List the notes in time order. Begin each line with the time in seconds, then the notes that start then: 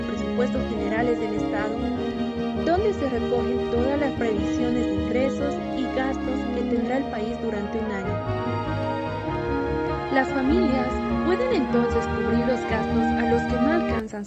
Already playing: A#3 G#4 C#5 D#5
0.16 C#2 G#3 G#4 C#5 D#5
0.36 C#2 G#4 C#5 D#5
0.56 C#2 F4 G#4 C#5 D#5
0.75 C#2 D#4 G#4 A#4 F5
0.95 C#2 G#4 A#4 F5
1.16 C#2 G#4 A#4 F5
1.36 C#2 C#4 G#4 A#4 F5
1.56 C#2 G#4 A#4 F5
1.74 C#2 B3 G#4 A#4 F5
1.95 D#2 A#3 G4 A#4 D#5
2.16 D#2 G4 A#4 D#5
2.36 D#2 G4 A#4 D#5
2.56 D#2 G3 G4 A#4 D#5
2.75 D#2 G4 A#4 D#5
2.95 D#2 G4 A#4 D#5
3.16 D#2 G4 A#4 D#5
3.35 D#2 G4 A#4 D#5
3.54 D#2 G4 A#4 D#5
3.76 D#2 D#4 G4 A#4 D#5
3.96 D#2 G4 A#4 D#5
4.16 D#2 C#4 G4 A#4 D#5
4.37 D#2 D#4 G#4 B4 D#5
4.56 D#2 G#4 B4 D#5
4.77 D#2 G#4 B4 D#5
4.97 D#2 G#3 G#4 B4 D#5
5.17 D#2 G#4 B4 D#5
5.37 D#2 F4 G#4 B4 D#5
5.58 C#2 D#4 G#4 C#5 F5
6.19 C#4 G#4 C#5 F5
6.41 B3
6.51 B4
6.81 D#2 A#3 G4 A#4 D#5
7.44 G#4 A#4
7.64 C#5
7.85 B4 F5
8.05 G#1 B3 D#4 G#4 A#4 D#5 A#5
8.25 G#1 A#3 F#4
8.45 G#1 B3 F4
8.65 G#1 D#4 C#5
9.06 G#1 B3 B4
9.26 C#2 G#3 D#4 F4 A#4 G#5
9.47 C#2 G#3 C#4
9.67 C#2 C#4 D#4
9.87 C#2 D#4 F4 G#4
10.28 C#2 C#4 F5
10.48 C#2 A#3 G#4 A#4 D#5
10.69 C#2 F3
10.89 C#2 G#3
11.08 C#2 A#3 F4 C#5
11.49 C#2 G#3 B4
11.69 D#2 G3 A#3 D#4 G4 A#4 G5
11.89 D#2 D#3
12.10 D#2 G3
12.29 D#2 A#3 D#4 G4 G5
12.49 F4
12.69 D#2 G3 G4
12.89 D#2 A#3 D#4 G5
13.09 D#2 D#3
13.29 D#2 G3
13.48 D#2 A#3 G4 D#5
13.89 D#2 G3 C#5